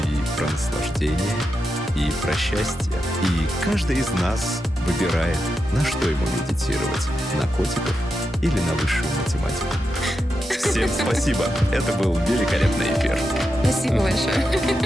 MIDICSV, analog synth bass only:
0, 0, Header, 1, 2, 480
1, 0, Start_track
1, 0, Key_signature, -2, "major"
1, 0, Tempo, 461538
1, 32, Time_signature, 4, 2, 24, 8
1, 15442, End_track
2, 0, Start_track
2, 0, Title_t, "Analog synth bass"
2, 0, Program_c, 0, 38
2, 32, Note_on_c, 0, 34, 96
2, 368, Note_off_c, 0, 34, 0
2, 392, Note_on_c, 0, 34, 101
2, 728, Note_off_c, 0, 34, 0
2, 752, Note_on_c, 0, 34, 102
2, 1088, Note_off_c, 0, 34, 0
2, 1112, Note_on_c, 0, 34, 103
2, 1208, Note_off_c, 0, 34, 0
2, 1232, Note_on_c, 0, 34, 97
2, 1568, Note_off_c, 0, 34, 0
2, 1592, Note_on_c, 0, 34, 99
2, 1928, Note_off_c, 0, 34, 0
2, 1952, Note_on_c, 0, 29, 96
2, 2288, Note_off_c, 0, 29, 0
2, 2312, Note_on_c, 0, 29, 97
2, 2648, Note_off_c, 0, 29, 0
2, 2672, Note_on_c, 0, 29, 99
2, 3008, Note_off_c, 0, 29, 0
2, 3032, Note_on_c, 0, 29, 100
2, 3128, Note_off_c, 0, 29, 0
2, 3151, Note_on_c, 0, 29, 97
2, 3488, Note_off_c, 0, 29, 0
2, 3512, Note_on_c, 0, 29, 98
2, 3848, Note_off_c, 0, 29, 0
2, 3872, Note_on_c, 0, 34, 99
2, 4208, Note_off_c, 0, 34, 0
2, 4232, Note_on_c, 0, 34, 98
2, 4568, Note_off_c, 0, 34, 0
2, 4592, Note_on_c, 0, 34, 96
2, 4928, Note_off_c, 0, 34, 0
2, 4953, Note_on_c, 0, 34, 99
2, 5049, Note_off_c, 0, 34, 0
2, 5072, Note_on_c, 0, 34, 93
2, 5408, Note_off_c, 0, 34, 0
2, 5433, Note_on_c, 0, 34, 99
2, 5769, Note_off_c, 0, 34, 0
2, 5792, Note_on_c, 0, 36, 98
2, 6128, Note_off_c, 0, 36, 0
2, 6152, Note_on_c, 0, 36, 97
2, 6488, Note_off_c, 0, 36, 0
2, 6512, Note_on_c, 0, 36, 100
2, 6849, Note_off_c, 0, 36, 0
2, 6873, Note_on_c, 0, 36, 95
2, 6969, Note_off_c, 0, 36, 0
2, 6993, Note_on_c, 0, 36, 92
2, 7329, Note_off_c, 0, 36, 0
2, 7353, Note_on_c, 0, 36, 101
2, 7689, Note_off_c, 0, 36, 0
2, 7712, Note_on_c, 0, 34, 98
2, 8048, Note_off_c, 0, 34, 0
2, 8072, Note_on_c, 0, 34, 99
2, 8408, Note_off_c, 0, 34, 0
2, 8432, Note_on_c, 0, 34, 101
2, 8768, Note_off_c, 0, 34, 0
2, 8792, Note_on_c, 0, 34, 98
2, 8888, Note_off_c, 0, 34, 0
2, 8912, Note_on_c, 0, 34, 98
2, 9248, Note_off_c, 0, 34, 0
2, 9272, Note_on_c, 0, 34, 97
2, 9608, Note_off_c, 0, 34, 0
2, 9632, Note_on_c, 0, 29, 94
2, 9968, Note_off_c, 0, 29, 0
2, 9992, Note_on_c, 0, 29, 96
2, 10328, Note_off_c, 0, 29, 0
2, 10353, Note_on_c, 0, 29, 103
2, 10689, Note_off_c, 0, 29, 0
2, 10713, Note_on_c, 0, 29, 100
2, 10785, Note_off_c, 0, 29, 0
2, 11072, Note_on_c, 0, 29, 97
2, 11168, Note_off_c, 0, 29, 0
2, 11193, Note_on_c, 0, 29, 100
2, 11408, Note_off_c, 0, 29, 0
2, 11433, Note_on_c, 0, 41, 99
2, 11529, Note_off_c, 0, 41, 0
2, 11552, Note_on_c, 0, 34, 97
2, 11888, Note_off_c, 0, 34, 0
2, 11912, Note_on_c, 0, 34, 93
2, 12248, Note_off_c, 0, 34, 0
2, 12273, Note_on_c, 0, 34, 100
2, 12609, Note_off_c, 0, 34, 0
2, 12632, Note_on_c, 0, 34, 101
2, 12728, Note_off_c, 0, 34, 0
2, 12752, Note_on_c, 0, 34, 93
2, 13088, Note_off_c, 0, 34, 0
2, 13112, Note_on_c, 0, 34, 99
2, 13448, Note_off_c, 0, 34, 0
2, 13472, Note_on_c, 0, 36, 97
2, 13808, Note_off_c, 0, 36, 0
2, 13833, Note_on_c, 0, 36, 102
2, 14169, Note_off_c, 0, 36, 0
2, 14193, Note_on_c, 0, 36, 99
2, 14529, Note_off_c, 0, 36, 0
2, 14553, Note_on_c, 0, 36, 99
2, 14649, Note_off_c, 0, 36, 0
2, 14672, Note_on_c, 0, 36, 99
2, 15008, Note_off_c, 0, 36, 0
2, 15032, Note_on_c, 0, 36, 105
2, 15368, Note_off_c, 0, 36, 0
2, 15392, Note_on_c, 0, 34, 99
2, 15442, Note_off_c, 0, 34, 0
2, 15442, End_track
0, 0, End_of_file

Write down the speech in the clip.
и про наслаждение, и про счастье. И каждый из нас выбирает, на что ему медитировать— на котиков или на высшую математику. Всем спасибо. Это был великолепный эфир. Спасибо большое.